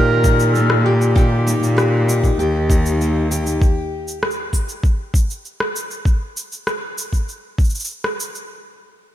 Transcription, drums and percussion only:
0.24 kick, cabasa
0.40 cabasa
0.55 cabasa
0.70 cross-stick
1.02 cabasa
1.16 kick, cabasa
1.48 cabasa
1.63 cabasa
1.78 cross-stick, cabasa
2.09 cabasa
2.24 kick, cabasa
2.40 cabasa
2.70 kick, cabasa
2.86 cabasa
3.01 cabasa
3.32 cabasa
3.47 cabasa
3.62 kick, cabasa
4.08 cabasa
4.23 cross-stick
4.31 cabasa
4.53 kick, cabasa
4.69 cabasa
4.83 kick, cabasa
5.14 kick, cabasa
5.30 cabasa
5.45 cabasa
5.60 cross-stick
5.76 cabasa
5.91 cabasa
6.05 kick, cabasa
6.37 cabasa
6.52 cabasa
6.67 cross-stick, cabasa
6.98 cabasa
7.13 kick, cabasa
7.29 cabasa
7.58 kick, cabasa
7.64 cabasa
7.70 cabasa
7.75 cabasa
7.80 cabasa
7.85 cabasa
7.90 cabasa
8.04 cross-stick
8.20 cabasa
8.35 cabasa

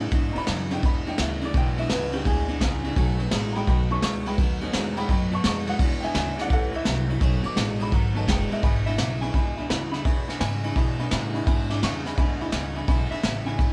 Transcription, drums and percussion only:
0.11 kick, ride
0.35 ride
0.47 snare, ride
0.70 snare, ride
0.83 kick, ride
1.06 ride
1.18 snare, ride
1.41 ride
1.54 kick, ride
1.77 ride
1.90 snare, ride
2.12 ride
2.25 kick, ride
2.48 ride
2.61 kick, snare, ride
2.84 ride
2.96 kick, ride
3.19 ride
3.31 snare, ride
3.55 ride
3.67 kick, ride
3.90 ride
4.02 snare, ride
4.26 ride
4.38 kick, ride
4.61 ride
4.73 snare, ride
4.96 ride
5.09 kick, ride
5.31 ride
5.44 snare, ride
5.67 ride
5.79 kick, ride
6.02 ride
6.15 snare, ride
6.38 snare, ride
6.50 kick, ride
6.73 ride
6.85 snare, ride
7.09 ride
7.21 kick, ride
7.43 ride
7.57 snare, ride
7.79 ride
7.92 kick, ride
8.16 ride
8.28 kick, snare, ride
8.51 ride
8.63 kick, ride
8.86 ride
8.98 snare, ride
9.22 ride
9.34 kick, ride
9.58 ride
9.70 snare, ride
9.93 snare, ride
10.05 kick, ride
10.29 snare, ride
10.41 snare, ride
10.64 ride
10.76 kick, ride
10.99 ride
11.11 snare, ride
11.35 ride
11.47 kick, ride
11.70 snare, ride
11.83 snare, ride
12.06 snare, ride
12.18 kick, ride
12.40 ride
12.52 snare, ride
12.75 ride
12.87 kick, ride
13.11 ride
13.23 snare, ride
13.47 ride
13.59 kick, ride

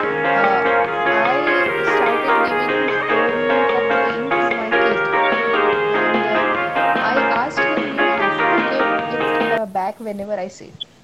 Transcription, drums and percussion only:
0.03 kick, closed hi-hat
0.24 closed hi-hat
0.44 cross-stick, closed hi-hat
0.66 closed hi-hat
0.85 kick, closed hi-hat
1.06 closed hi-hat
1.25 cross-stick, closed hi-hat
1.47 cross-stick, closed hi-hat
1.66 kick, closed hi-hat
1.87 closed hi-hat
2.06 cross-stick, closed hi-hat
2.28 closed hi-hat
2.47 kick, closed hi-hat
2.69 closed hi-hat
2.88 cross-stick, closed hi-hat
3.09 closed hi-hat
3.29 kick, closed hi-hat
3.50 closed hi-hat
3.69 cross-stick, closed hi-hat
3.91 closed hi-hat
4.10 kick, closed hi-hat
4.32 closed hi-hat
4.50 cross-stick, closed hi-hat
4.72 closed hi-hat
4.91 kick, closed hi-hat
5.12 closed hi-hat
5.32 snare, closed hi-hat
5.54 closed hi-hat
5.73 kick, closed hi-hat
5.94 closed hi-hat
6.14 snare, closed hi-hat
6.36 closed hi-hat
6.55 kick, closed hi-hat
6.76 closed hi-hat
6.95 snare, closed hi-hat
7.17 closed hi-hat
7.36 kick, closed hi-hat
7.58 closed hi-hat
7.76 snare, closed hi-hat
7.99 open hi-hat
8.17 kick, closed hi-hat
8.38 closed hi-hat
8.58 snare, closed hi-hat
8.80 closed hi-hat
8.99 kick, closed hi-hat
9.21 closed hi-hat
9.40 snare, closed hi-hat

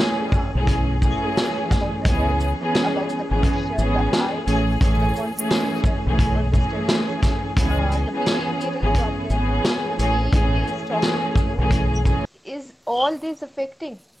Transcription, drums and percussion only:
0.32 kick, shaker
0.67 kick, closed hi-hat
1.02 kick, shaker
1.37 snare, closed hi-hat
1.71 kick, snare, closed hi-hat, shaker
2.05 kick, closed hi-hat
2.40 shaker
2.75 snare, closed hi-hat
3.09 shaker
3.43 kick, closed hi-hat
3.78 shaker
4.13 snare, closed hi-hat
4.48 closed hi-hat, shaker
4.81 kick, closed hi-hat
5.16 shaker
5.50 snare, closed hi-hat
5.84 kick, shaker
6.19 kick, closed hi-hat
6.54 kick, shaker
6.88 snare, closed hi-hat
7.23 kick, snare, closed hi-hat, shaker
7.57 kick, closed hi-hat
7.92 closed hi-hat, shaker
8.26 snare, closed hi-hat
8.61 shaker
8.95 kick, closed hi-hat
9.30 shaker
9.64 snare, closed hi-hat
9.99 closed hi-hat, shaker
10.33 kick, closed hi-hat
10.68 shaker
11.02 snare, closed hi-hat
11.36 kick, shaker
11.71 kick, closed hi-hat
12.05 kick, shaker

